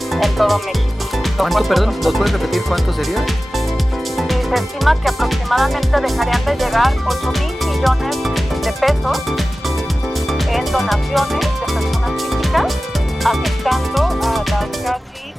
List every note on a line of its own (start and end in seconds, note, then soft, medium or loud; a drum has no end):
0.00 6.56 A4 medium
0.00 14.92 G5 medium
0.00 6.56 C6 medium
0.11 0.19 E2 medium
0.11 0.34 C4 medium
0.11 0.34 E4 medium
0.11 0.34 G4 medium
0.11 0.34 B4 loud
0.11 0.21 A5 medium
0.11 closed hi-hat medium
0.11 shaker soft
0.24 0.32 A1 medium
0.24 0.28 A4 medium
0.24 kick loud
0.24 snare loud
0.24 closed hi-hat medium
0.24 shaker soft
0.37 0.45 A1 medium
0.37 0.49 C4 medium
0.37 0.49 E4 medium
0.37 0.50 G4 medium
0.37 0.41 A4 medium
0.37 0.50 B4 loud
0.37 closed hi-hat soft
0.37 shaker soft
0.49 0.58 G2 loud
0.49 0.59 A4 loud
0.49 open hi-hat medium
0.49 shaker medium
0.62 0.66 G4 medium
0.62 closed hi-hat medium
0.62 shaker soft
0.74 1.05 A1 loud
0.74 0.88 C4 medium
0.74 0.88 E4 medium
0.74 0.88 G4 medium
0.74 0.81 A4 medium
0.74 0.88 B4 loud
0.74 kick loud
0.74 closed hi-hat medium
0.74 shaker soft
0.88 shaker soft
1.00 1.07 G4 medium
1.00 open hi-hat loud
1.00 shaker medium
1.13 1.21 A1 medium
1.13 1.26 C4 medium
1.13 1.26 E4 medium
1.13 1.26 G4 medium
1.13 1.26 B4 loud
1.13 1.23 A5 medium
1.13 closed hi-hat medium
1.13 shaker soft
1.25 1.30 A4 medium
1.25 kick loud
1.25 snare loud
1.25 closed hi-hat medium
1.25 shaker soft
1.39 snare soft
1.39 closed hi-hat soft
1.39 shaker soft
1.51 1.67 A1 medium
1.51 1.86 C4 medium
1.51 1.86 E4 medium
1.51 1.87 G4 medium
1.51 1.87 C5 medium
1.51 1.61 A5 medium
1.51 open hi-hat medium
1.51 shaker medium
1.64 1.70 E4 medium
1.64 closed hi-hat medium
1.64 shaker soft
1.76 1.85 A1 loud
1.76 kick loud
1.76 closed hi-hat medium
1.76 shaker soft
1.89 2.12 C4 loud
1.89 2.12 E4 medium
1.89 2.12 G4 medium
1.89 2.13 B4 loud
1.89 shaker soft
2.02 2.10 A1 medium
2.02 open hi-hat loud
2.02 shaker medium
2.14 2.45 A1 medium
2.14 2.37 C4 medium
2.14 2.37 E4 medium
2.14 2.37 G4 medium
2.14 2.37 B4 loud
2.14 2.24 A5 medium
2.14 closed hi-hat medium
2.14 shaker soft
2.27 2.31 A4 medium
2.27 kick loud
2.27 snare loud
2.27 closed hi-hat medium
2.27 shaker soft
2.40 2.53 C4 medium
2.40 2.53 E4 medium
2.40 2.53 G4 medium
2.40 2.44 A4 medium
2.40 2.53 B4 loud
2.40 closed hi-hat soft
2.40 shaker soft
2.53 2.61 A2 medium
2.53 2.62 A4 loud
2.53 open hi-hat medium
2.53 shaker medium
2.66 2.73 D2 loud
2.66 2.69 G4 medium
2.66 closed hi-hat medium
2.66 shaker soft
2.77 3.09 A1 loud
2.77 2.91 C4 medium
2.77 2.91 E4 medium
2.77 2.91 G4 medium
2.77 2.84 A4 medium
2.77 2.92 B4 loud
2.77 kick loud
2.77 closed hi-hat medium
2.77 shaker soft
2.92 shaker soft
3.03 3.10 G4 medium
3.03 open hi-hat loud
3.03 shaker medium
3.16 3.24 A1 medium
3.16 3.29 C4 medium
3.16 3.29 E4 medium
3.16 3.29 G4 medium
3.16 3.29 B4 loud
3.16 3.26 A5 medium
3.16 closed hi-hat medium
3.16 shaker soft
3.29 3.33 A4 medium
3.29 kick loud
3.29 snare loud
3.29 closed hi-hat medium
3.29 shaker soft
3.42 closed hi-hat soft
3.42 shaker soft
3.54 3.85 A1 medium
3.54 3.89 C4 medium
3.54 3.90 E4 medium
3.54 3.90 G4 medium
3.54 3.90 C5 medium
3.54 3.64 A5 medium
3.54 open hi-hat loud
3.54 shaker medium
3.67 3.73 E4 medium
3.67 closed hi-hat soft
3.67 shaker soft
3.80 kick loud
3.80 closed hi-hat medium
3.80 shaker soft
3.92 4.15 C4 loud
3.92 4.15 E4 medium
3.92 4.16 G4 medium
3.92 4.16 B4 loud
3.92 shaker soft
4.05 open hi-hat loud
4.05 shaker medium
4.18 4.26 E2 medium
4.18 4.40 C4 medium
4.18 4.40 E4 medium
4.18 4.41 G4 medium
4.18 4.41 B4 loud
4.18 4.28 A5 medium
4.18 closed hi-hat medium
4.18 shaker soft
4.30 4.39 A1 medium
4.30 4.34 A4 medium
4.30 kick loud
4.30 snare loud
4.30 closed hi-hat medium
4.30 shaker soft
4.43 4.51 A1 medium
4.43 4.56 C4 medium
4.43 4.56 E4 medium
4.43 4.56 G4 medium
4.43 4.47 A4 medium
4.43 4.56 B4 loud
4.43 closed hi-hat soft
4.43 shaker soft
4.56 4.64 G2 loud
4.56 4.66 A4 loud
4.56 open hi-hat loud
4.56 shaker medium
4.69 4.73 G4 medium
4.69 closed hi-hat medium
4.69 shaker soft
4.81 5.12 A1 loud
4.81 4.94 C4 medium
4.81 4.95 E4 medium
4.81 4.95 G4 medium
4.81 4.88 A4 medium
4.81 4.95 B4 loud
4.81 kick loud
4.81 closed hi-hat medium
4.81 shaker soft
4.95 shaker soft
5.07 5.13 G4 medium
5.07 open hi-hat loud
5.07 shaker medium
5.19 5.28 A1 medium
5.19 5.32 C4 medium
5.19 5.32 E4 medium
5.19 5.33 G4 medium
5.19 5.33 B4 loud
5.19 5.29 A5 medium
5.19 closed hi-hat medium
5.19 shaker soft
5.32 5.36 A4 medium
5.32 kick loud
5.32 snare loud
5.32 closed hi-hat medium
5.32 shaker soft
5.45 snare soft
5.45 closed hi-hat soft
5.45 shaker soft
5.57 5.74 A1 medium
5.57 5.93 C4 medium
5.57 5.93 E4 medium
5.57 5.93 G4 medium
5.57 5.93 C5 medium
5.57 5.68 A5 medium
5.57 open hi-hat medium
5.57 shaker medium
5.71 5.77 E4 medium
5.71 closed hi-hat soft
5.71 shaker soft
5.83 5.91 A1 medium
5.83 kick loud
5.83 closed hi-hat medium
5.83 shaker soft
5.96 6.06 C4 medium
5.96 6.06 E4 medium
5.96 6.06 G4 medium
5.96 6.06 B4 loud
5.96 shaker soft
6.08 6.17 A1 medium
6.08 6.22 C4 medium
6.08 6.22 E4 medium
6.08 6.22 G4 medium
6.08 6.22 A4 medium
6.08 open hi-hat loud
6.08 shaker medium
6.22 6.46 A1 medium
6.22 6.31 A5 medium
6.22 closed hi-hat soft
6.22 shaker soft
6.34 6.38 A4 medium
6.34 kick loud
6.34 snare loud
6.34 closed hi-hat medium
6.34 shaker soft
6.46 6.55 E2 loud
6.46 6.82 C4 medium
6.46 6.82 E4 medium
6.46 6.82 G4 medium
6.46 6.51 A4 medium
6.46 6.82 B4 medium
6.46 closed hi-hat soft
6.46 shaker soft
6.59 6.68 D1 medium
6.59 14.92 C4 medium
6.59 6.69 D5 loud
6.59 14.92 D6 medium
6.59 open hi-hat medium
6.59 shaker medium
6.72 6.80 D1 medium
6.72 6.76 C5 medium
6.72 closed hi-hat medium
6.72 shaker soft
6.84 7.15 D2 loud
6.84 6.98 C4 medium
6.84 6.98 E4 medium
6.84 6.98 G4 medium
6.84 6.99 A4 loud
6.84 6.98 A4 loud
6.84 6.91 D5 medium
6.84 kick loud
6.84 closed hi-hat medium
6.84 cabasa medium
6.84 shaker soft
6.97 7.35 G4 loud
6.97 cabasa soft
6.97 shaker soft
7.10 7.17 C5 medium
7.10 open hi-hat loud
7.10 high conga medium
7.10 cabasa medium
7.10 shaker medium
7.23 7.31 D2 medium
7.23 7.36 C4 medium
7.23 7.36 E4 medium
7.23 7.36 G4 medium
7.23 7.36 A4 loud
7.23 7.33 D6 medium
7.23 closed hi-hat medium
7.23 cabasa soft
7.23 shaker soft
7.36 7.48 F#4 loud
7.36 7.40 D5 medium
7.36 kick loud
7.36 snare loud
7.36 closed hi-hat medium
7.36 cabasa medium
7.36 shaker soft
7.49 7.88 A4 loud
7.49 closed hi-hat soft
7.49 cabasa soft
7.49 shaker soft
7.60 7.92 D2 medium
7.60 7.96 C4 medium
7.60 7.96 E4 medium
7.60 7.97 G4 medium
7.60 7.97 B5 medium
7.60 7.71 D6 medium
7.60 open hi-hat medium
7.60 cabasa medium
7.60 shaker medium
7.74 7.80 A4 medium
7.74 closed hi-hat soft
7.74 high conga medium
7.74 cabasa soft
7.74 shaker soft
7.86 8.63 E4 medium
7.86 kick loud
7.86 closed hi-hat medium
7.86 cabasa medium
7.86 shaker soft
7.99 8.22 C4 medium
7.99 8.22 E4 medium
7.99 8.23 G4 medium
7.99 8.23 A4 loud
7.99 low conga medium
7.99 cabasa soft
7.99 shaker soft
8.12 open hi-hat loud
8.12 cabasa loud
8.12 shaker medium
8.25 8.33 A1 medium
8.25 8.47 C4 medium
8.25 8.47 E4 medium
8.25 8.48 G4 medium
8.25 8.48 A4 medium
8.25 8.34 D6 medium
8.25 closed hi-hat medium
8.25 cabasa soft
8.25 shaker soft
8.37 8.46 D2 medium
8.37 8.41 D5 medium
8.37 kick loud
8.37 snare loud
8.37 closed hi-hat medium
8.37 cabasa medium
8.37 shaker soft
8.50 8.58 D2 medium
8.50 8.63 C4 medium
8.50 8.63 E4 medium
8.50 8.63 G4 medium
8.50 8.63 A4 loud
8.50 8.54 D5 medium
8.50 closed hi-hat soft
8.50 high bongo medium
8.50 high conga loud
8.50 low conga medium
8.50 cabasa soft
8.50 shaker soft
8.62 8.71 C2 loud
8.62 8.73 D5 loud
8.62 open hi-hat medium
8.62 cabasa medium
8.62 shaker medium
8.76 8.80 C5 medium
8.76 closed hi-hat medium
8.76 cabasa soft
8.76 shaker soft
8.88 9.19 D2 loud
8.88 9.01 C4 medium
8.88 9.02 E4 medium
8.88 9.02 G4 medium
8.88 9.02 A4 loud
8.88 8.95 D5 medium
8.88 kick loud
8.88 closed hi-hat medium
8.88 cabasa medium
8.88 shaker soft
9.02 cabasa soft
9.02 shaker soft
9.14 9.20 C5 medium
9.14 open hi-hat loud
9.14 high conga medium
9.14 cabasa medium
9.14 shaker medium
9.27 9.35 D2 medium
9.27 9.39 C4 medium
9.27 9.39 E4 medium
9.27 9.40 G4 medium
9.27 9.40 A4 medium
9.27 9.36 D6 medium
9.27 closed hi-hat medium
9.27 cabasa soft
9.27 shaker soft
9.39 9.43 D5 medium
9.39 kick loud
9.39 snare loud
9.39 closed hi-hat medium
9.39 cabasa medium
9.39 shaker soft
9.52 snare soft
9.52 closed hi-hat soft
9.52 cabasa soft
9.52 shaker soft
9.64 9.81 D2 medium
9.64 10.00 C4 medium
9.64 10.00 E4 medium
9.64 10.00 G4 medium
9.64 10.00 B5 medium
9.64 9.74 D6 medium
9.64 open hi-hat medium
9.64 high bongo medium
9.64 low conga medium
9.64 cabasa medium
9.64 shaker medium
9.78 9.84 A4 medium
9.78 closed hi-hat medium
9.78 high conga medium
9.78 cabasa soft
9.78 shaker soft
9.90 9.98 D2 loud
9.90 kick loud
9.90 closed hi-hat medium
9.90 cabasa medium
9.90 shaker soft
10.03 10.26 C4 loud
10.03 10.26 E4 medium
10.03 10.26 G4 medium
10.03 10.26 A4 loud
10.03 cabasa soft
10.03 shaker soft
10.15 10.24 D2 loud
10.15 open hi-hat loud
10.15 cabasa loud
10.15 shaker medium
10.28 10.59 D2 medium
10.28 10.51 C4 medium
10.28 10.51 E4 medium
10.28 10.51 G4 medium
10.28 10.51 A4 medium
10.28 10.38 D6 medium
10.28 closed hi-hat medium
10.28 cabasa soft
10.28 shaker soft
10.41 10.45 D5 medium
10.41 kick loud
10.41 snare loud
10.41 closed hi-hat medium
10.41 cabasa medium
10.41 shaker soft
10.54 10.66 C4 medium
10.54 10.67 E4 medium
10.54 10.67 G4 medium
10.54 10.67 A4 loud
10.54 10.58 D5 medium
10.54 closed hi-hat soft
10.54 high conga medium
10.54 low conga medium
10.54 cabasa soft
10.54 shaker soft
10.66 10.74 D1 medium
10.66 10.81 F#4 medium
10.66 10.76 D5 loud
10.66 open hi-hat medium
10.66 cabasa medium
10.66 shaker medium
10.79 10.87 G2 loud
10.79 10.92 G4 medium
10.79 10.83 C5 medium
10.79 closed hi-hat medium
10.79 cabasa soft
10.79 shaker soft
10.91 11.22 D2 loud
10.91 11.05 C4 medium
10.91 11.05 E4 medium
10.91 11.05 G4 medium
10.91 11.05 A4 loud
10.91 11.19 A4 loud
10.91 10.98 D5 medium
10.91 kick loud
10.91 closed hi-hat medium
10.91 cabasa medium
10.91 shaker soft
11.05 cabasa soft
11.05 shaker soft
11.16 11.24 C5 medium
11.16 11.43 D5 loud
11.16 open hi-hat loud
11.16 high conga medium
11.16 cabasa loud
11.16 shaker medium
11.30 11.38 D2 medium
11.30 11.43 C4 medium
11.30 11.43 E4 medium
11.30 11.43 G4 medium
11.30 11.43 A4 loud
11.30 11.39 D6 medium
11.30 closed hi-hat medium
11.30 cabasa soft
11.30 shaker soft
11.42 11.67 C5 loud
11.42 11.47 D5 medium
11.42 kick loud
11.42 snare loud
11.42 closed hi-hat medium
11.42 cabasa medium
11.42 shaker soft
11.55 closed hi-hat soft
11.55 cabasa soft
11.55 shaker soft
11.67 11.99 D2 medium
11.67 12.03 C4 medium
11.67 12.03 E4 medium
11.67 12.03 G4 medium
11.67 11.92 A4 loud
11.67 12.04 B5 medium
11.67 11.78 D6 medium
11.67 open hi-hat medium
11.67 cabasa loud
11.67 shaker medium
11.81 11.87 A4 medium
11.81 closed hi-hat medium
11.81 high conga medium
11.81 cabasa soft
11.81 shaker soft
11.93 12.46 G4 loud
11.93 kick loud
11.93 closed hi-hat medium
11.93 cabasa medium
11.93 shaker soft
12.06 12.29 C4 loud
12.06 12.29 E4 medium
12.06 12.29 G4 medium
12.06 12.29 A4 loud
12.06 low conga medium
12.06 cabasa soft
12.06 shaker soft
12.19 open hi-hat loud
12.19 cabasa loud
12.19 shaker medium
12.31 12.40 A1 medium
12.31 12.54 C4 medium
12.31 12.54 E4 medium
12.31 12.54 G4 medium
12.31 12.54 A4 loud
12.31 12.41 D6 medium
12.31 closed hi-hat medium
12.31 cabasa soft
12.31 shaker soft
12.44 12.52 D2 medium
12.44 12.59 C5 loud
12.44 12.48 D5 medium
12.44 kick loud
12.44 snare loud
12.44 closed hi-hat medium
12.44 cabasa medium
12.44 shaker soft
12.57 12.65 D2 medium
12.57 12.70 C4 medium
12.57 12.70 E4 medium
12.57 12.70 G4 medium
12.57 12.70 A4 loud
12.57 12.97 B4 loud
12.57 12.61 D5 medium
12.57 closed hi-hat soft
12.57 high bongo medium
12.57 high conga medium
12.57 low conga medium
12.57 cabasa soft
12.57 shaker soft
12.70 12.78 C2 loud
12.70 12.79 D5 loud
12.70 open hi-hat medium
12.70 cabasa loud
12.70 shaker medium
12.83 12.87 C5 medium
12.83 closed hi-hat medium
12.83 cabasa soft
12.83 shaker soft
12.95 13.26 D2 loud
12.95 13.08 C4 medium
12.95 13.08 E4 medium
12.95 13.09 G4 medium
12.95 13.09 A4 loud
12.95 13.74 A4 loud
12.95 13.02 D5 medium
12.95 kick loud
12.95 closed hi-hat medium
12.95 cabasa medium
12.95 shaker soft
13.08 closed hi-hat soft
13.08 high bongo medium
13.08 cabasa soft
13.08 shaker soft
13.20 13.27 C5 medium
13.20 open hi-hat loud
13.20 high bongo soft
13.20 high conga loud
13.20 cabasa loud
13.20 shaker medium
13.33 13.41 D2 medium
13.33 13.46 C4 medium
13.33 13.46 E4 medium
13.33 13.46 G4 medium
13.33 13.46 A4 loud
13.33 13.43 D6 medium
13.33 closed hi-hat medium
13.33 cabasa soft
13.33 shaker soft
13.45 13.50 D5 medium
13.45 kick loud
13.45 snare loud
13.45 closed hi-hat medium
13.45 cabasa medium
13.45 shaker soft
13.59 snare soft
13.59 closed hi-hat soft
13.59 cabasa soft
13.59 shaker soft
13.71 13.88 D2 medium
13.71 14.07 C4 medium
13.71 14.07 E4 medium
13.71 14.07 G4 medium
13.71 14.73 G4 medium
13.71 14.07 B5 medium
13.71 13.81 D6 medium
13.71 open hi-hat medium
13.71 high bongo medium
13.71 low conga loud
13.71 cabasa loud
13.71 shaker medium
13.84 13.91 A4 medium
13.84 closed hi-hat medium
13.84 high conga medium
13.84 cabasa soft
13.84 shaker soft
13.97 kick loud
13.97 closed hi-hat medium
13.97 cabasa medium
13.97 shaker soft
14.09 14.18 A1 medium
14.09 14.20 C4 loud
14.09 14.20 E4 medium
14.09 14.20 G4 medium
14.09 14.20 A4 loud
14.09 closed hi-hat soft
14.09 cabasa soft
14.09 shaker soft
14.21 14.30 C2 medium
14.21 14.35 C4 medium
14.21 14.36 E4 medium
14.21 14.36 G4 medium
14.21 14.36 A4 medium
14.21 open hi-hat loud
14.21 cabasa medium
14.21 shaker medium
14.35 14.43 D1 loud
14.35 14.45 D6 medium
14.35 closed hi-hat medium
14.35 cabasa soft
14.35 shaker soft
14.48 14.52 D5 medium
14.48 kick loud
14.48 snare loud
14.48 closed hi-hat medium
14.48 cabasa medium
14.48 shaker soft
14.60 14.92 C4 medium
14.60 14.92 E4 medium
14.60 14.92 G4 medium
14.60 14.92 B4 medium
14.60 14.65 D5 medium
14.60 closed hi-hat soft
14.60 high conga medium
14.60 low conga medium
14.60 cabasa soft
14.60 shaker soft
14.73 14.83 D5 loud
14.73 open hi-hat medium
14.73 high bongo soft
14.73 cabasa medium
14.73 shaker medium
14.86 14.90 C5 medium
14.86 closed hi-hat medium
14.86 cabasa soft
14.86 shaker soft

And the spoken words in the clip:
en todo México. ¿Cuánto, perdón, nos puedes repetir cuánto sería? Sí, se estima que aproximadamente dejarían de llegar 8 mil millones de pesos en donaciones de personas físicas, afectando a las casi